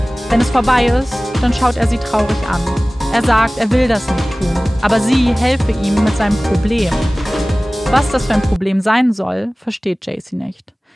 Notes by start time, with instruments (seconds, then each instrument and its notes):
Already playing: upright piano G#3 D#4 G4 G#4 C5 D#5
0.06 closed hi-hat, tambourine, shaker
0.16 closed hi-hat, open hi-hat, tambourine
0.29 fm bass G#1, upright piano G#3 D#4 G4 G#4 C5 F5, closed hi-hat, tambourine, high conga, high woodblock, shaker
0.40 kick, snare, closed hi-hat, tambourine, shaker
0.53 closed hi-hat, tambourine, high woodblock, shaker
0.63 fm bass D#1, closed hi-hat, open hi-hat, tambourine, high conga
0.77 fm bass G#1, upright piano G#3 D#4 G4 G#4 C5 G5, closed hi-hat, tambourine, shaker
0.88 fm bass D#1, kick, closed hi-hat, tambourine, shaker
1.01 snare, closed hi-hat, tambourine, shaker
1.11 upright piano G#3 D#4 G4 G#4 C5 G5, closed hi-hat, open hi-hat, tambourine, high conga
1.25 closed hi-hat, tambourine, shaker
1.35 kick, snare, closed hi-hat, tambourine, shaker
1.48 fm bass C#2, upright piano D#4 G4 G#4 C5 F5, closed hi-hat, tambourine, high conga, shaker
1.58 closed hi-hat, open hi-hat, tambourine
1.72 closed hi-hat, tambourine, shaker
1.82 upright piano C#3 C#4 F4 G#4 C#5 F5, kick, closed hi-hat, open hi-hat, tambourine, high conga, shaker
1.95 closed hi-hat, tambourine, shaker
2.06 closed hi-hat, open hi-hat, tambourine
2.19 fm bass C#2, upright piano C#3 C#4 F4 G#4 C#5 G#5, closed hi-hat, tambourine, high conga, high woodblock, shaker
2.29 kick, snare, closed hi-hat, tambourine, shaker
2.42 snare, closed hi-hat, tambourine, high woodblock, shaker
2.53 fm bass G#1, closed hi-hat, open hi-hat, tambourine, high conga
2.66 fm bass C#2, upright piano C#3 C#4 F4 G#4 C#5 A#5, closed hi-hat, shaker
2.77 kick, closed hi-hat, tambourine, shaker
2.90 closed hi-hat, tambourine, shaker
3.00 fm bass G#1, upright piano C#3 C#4 F4 G#4 C#5 A#5, closed hi-hat, open hi-hat, tambourine, high conga
3.14 snare, closed hi-hat, tambourine, shaker
3.24 kick, snare, closed hi-hat, tambourine, shaker
3.37 upright piano C#3 C#4 F4 G#4 C#5 G#5, snare, closed hi-hat, tambourine, high conga, shaker
3.47 snare, closed hi-hat, open hi-hat, tambourine
3.61 closed hi-hat, tambourine, shaker
3.71 upright piano C3 E4 G4 A#4 C5 E5, kick, closed hi-hat, tambourine, high conga, shaker
3.84 closed hi-hat, tambourine, shaker
3.95 closed hi-hat, open hi-hat, tambourine
4.08 fm bass C2, upright piano C3 E4 G4 A#4 C5 G5, closed hi-hat, tambourine, high conga, high woodblock, shaker
4.18 kick, snare, closed hi-hat, tambourine, shaker
4.31 closed hi-hat, tambourine, high woodblock, shaker
4.41 fm bass G1, closed hi-hat, open hi-hat, tambourine, high conga
4.55 fm bass C2, upright piano C3 E4 G4 A#4 C5 A#5, closed hi-hat, tambourine, shaker
4.66 fm bass A#1, kick, closed hi-hat, tambourine, shaker
4.79 snare, closed hi-hat, tambourine, shaker
4.89 upright piano C3 E4 G4 A#4 C5 A#5, closed hi-hat, open hi-hat, tambourine, high conga
5.02 closed hi-hat, tambourine, shaker
5.12 kick, snare, closed hi-hat, shaker
5.26 fm bass D#2, upright piano E4 G4 A#4 C5 G5, closed hi-hat, tambourine, high conga, shaker
5.36 closed hi-hat, open hi-hat, tambourine
5.50 closed hi-hat, tambourine, shaker
5.59 upright piano D#3 D#4 G4 A#4 C#5 D#5, kick, closed hi-hat, open hi-hat, tambourine, high conga, shaker
5.73 closed hi-hat, tambourine, shaker
5.84 closed hi-hat, open hi-hat, tambourine
5.97 fm bass D#2, upright piano D#3 D#4 G4 A#4 C#5 F5, closed hi-hat, tambourine, high conga, high woodblock, shaker
6.07 kick, snare, closed hi-hat, tambourine, shaker
6.20 snare, closed hi-hat, tambourine, high woodblock, shaker
6.31 fm bass A#1, closed hi-hat, open hi-hat, tambourine, high conga
6.44 fm bass D#2, upright piano D#3 D#4 G4 A#4 C#5 G5, closed hi-hat, tambourine, shaker
6.55 kick, closed hi-hat, tambourine, shaker
6.67 closed hi-hat, tambourine, shaker
6.78 fm bass A#1, snare, closed hi-hat, open hi-hat, tambourine, high conga
6.85 snare, closed hi-hat
6.91 fm bass D#1, upright piano D#3 D#4 G4 A#4 C#5 D#5, snare, closed hi-hat, tambourine, shaker
6.97 snare, closed hi-hat
7.01 kick, snare, closed hi-hat, tambourine, shaker
7.15 snare, closed hi-hat, tambourine, high conga, shaker
7.17 snare
7.25 upright piano G#3 D#4 G4 A#4 C#5 D#5, snare, closed hi-hat, open hi-hat, tambourine
7.33 snare
7.39 fm bass A#1, snare, closed hi-hat, tambourine, shaker
7.49 upright piano G#3 D#4 G4 G#4 C5 D#5, kick, closed hi-hat, tambourine, high conga, shaker
7.62 closed hi-hat, tambourine, shaker
7.73 closed hi-hat, open hi-hat, tambourine
7.86 fm bass G#1, upright piano G#3 D#4 G4 G#4 C5 F5, closed hi-hat, tambourine, high conga, high woodblock, shaker
7.96 kick, snare, closed hi-hat, tambourine, shaker
8.10 closed hi-hat, tambourine, high woodblock, shaker
8.20 fm bass D#1, closed hi-hat, open hi-hat, tambourine, high conga
8.33 fm bass G#1, upright piano G#3 D#4 G4 G#4 C5 G5, closed hi-hat, tambourine, shaker
8.43 fm bass D#1, kick, closed hi-hat, tambourine, shaker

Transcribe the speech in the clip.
Wenn es vorbei ist, dann schaut er sie traurig an. Er sagt, er will das nicht tun, aber sie helfe ihm mit seinem Problem. Was das für ein Problem sein soll, versteht Jacy nicht.